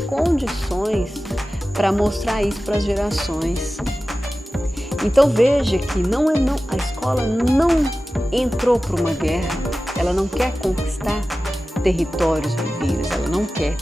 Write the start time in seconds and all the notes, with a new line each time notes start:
Already playing: G#2 A#3 C4 D#4 G4
0.18 D#2
0.26 kick, cross-stick, open hi-hat, high conga
0.40 cross-stick, closed hi-hat
0.48 G1, clap
0.63 clap, closed hi-hat
0.71 D4 F4, open hi-hat
0.85 closed hi-hat
0.93 G1 F4 G4 A#4 D5, kick
1.16 cross-stick, open hi-hat, high conga
1.30 G1 F4 G4 A#4 D5, kick, closed hi-hat
1.39 clap
1.53 kick, closed hi-hat
1.61 G2, open hi-hat
1.76 F4 G4 A#4 D5, clap, closed hi-hat
1.98 D2
2.06 F4 G4 A#4 D5, kick, open hi-hat, high conga
2.21 open hi-hat
2.29 D1, clap
2.43 kick, cross-stick, closed hi-hat
2.51 cross-stick, open hi-hat, high conga
2.66 closed hi-hat
2.74 C2 D4 D#4 G4 A#4 C5, kick
2.96 cross-stick, open hi-hat
3.11 C2 D4 D#4 G4 A#4, kick, closed hi-hat
3.19 D5, clap
3.34 closed hi-hat
3.41 G1, open hi-hat
3.56 D4 D#4 G4 A#4 D#5, closed hi-hat
3.79 G1
3.87 F5, kick, cross-stick, open hi-hat, high conga
4.01 cross-stick, closed hi-hat
4.09 A#1, clap
4.24 D5, clap, closed hi-hat
4.31 C4 F4 G#4, open hi-hat
4.46 closed hi-hat
4.54 A#1 D4 F4 G#4 C5, kick
4.77 cross-stick, open hi-hat, high conga
4.91 A#1 D4 F4 G#4 C5, kick, closed hi-hat
4.99 clap
5.14 closed hi-hat
5.22 A#2, open hi-hat
5.37 D4 F4 G#4 C5, clap, closed hi-hat
5.45 C5
5.59 F2
5.67 D4 F4 G#4 C5, kick, open hi-hat, high conga
5.82 D#5, open hi-hat
5.90 A#1, clap
6.04 cross-stick, closed hi-hat
6.12 cross-stick, open hi-hat, high conga
6.27 closed hi-hat
6.34 G#1 D#4 G4 A#4 C5 D#5, kick
6.58 cross-stick, open hi-hat
6.72 G#1 D#4 G4 A#4 C5, kick, closed hi-hat
6.80 F5, clap
6.94 closed hi-hat
7.02 G#2, open hi-hat
7.17 D#4 G4 A#4 C5 G5, closed hi-hat
7.40 D#2
7.47 G#5, kick, cross-stick, open hi-hat, high conga
7.62 cross-stick, closed hi-hat
7.70 G1, clap
7.85 G5, clap, closed hi-hat
7.93 D4 F4 G4, open hi-hat
8.07 closed hi-hat
8.15 G1 F4 G4 A#4 D5, kick
8.38 cross-stick, open hi-hat, high conga
8.52 G1 F4 G4 A#4 D5, kick, closed hi-hat
8.60 clap
8.75 kick, closed hi-hat
8.83 G2, open hi-hat
8.97 F4 G4 A#4 D5, clap, closed hi-hat
9.05 D5, swell
9.20 D2
9.28 F4 G4 A#4 D5, kick, open hi-hat, high conga
9.43 F5, open hi-hat
9.51 D1, clap
9.65 F4 G4 A#4 D5, kick, cross-stick, closed hi-hat
9.73 clap, open hi-hat, high conga
9.88 clap, closed hi-hat
9.95 C2 D#3 D4 D#4 G4 A#4 C5, kick, crash
10.18 open hi-hat
10.33 C2 D4 D#4 G4 A#4, closed hi-hat
10.41 D5, clap
10.55 A#5, closed hi-hat
10.63 G1, open hi-hat
10.68 D5
10.78 D4 D#4 G4 A#4 D#5, kick, closed hi-hat
11.01 G1
11.08 F5, kick, open hi-hat, high conga
11.23 closed hi-hat
11.31 A#1, clap
11.45 D5, cross-stick, clap, closed hi-hat
11.54 G#3 C4 F4 G#4, open hi-hat
11.68 closed hi-hat
11.76 A#1 D4 F4 G#4 C5, kick
11.99 open hi-hat, high conga
12.13 A#1 D4 F4 G#4 C5, closed hi-hat
12.21 clap
12.36 cross-stick, closed hi-hat
12.44 A#2, open hi-hat
12.58 D4 F4 G#4 C5, clap, closed hi-hat
12.66 C5
12.81 F2
12.89 D4 F4 G#4 C5, kick, open hi-hat, high conga
13.03 D#5, open hi-hat
13.11 A#1, clap
13.26 cross-stick, closed hi-hat
13.34 open hi-hat, high conga
13.49 closed hi-hat
13.56 G#1 A#3 D#4 G4 A#4 C5 D#5, kick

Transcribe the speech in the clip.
condições para mostrar isso para as gerações. Então veja que não é não, a escola não entrou para uma guerra, ela não quer conquistar territórios do vírus, ela não quer.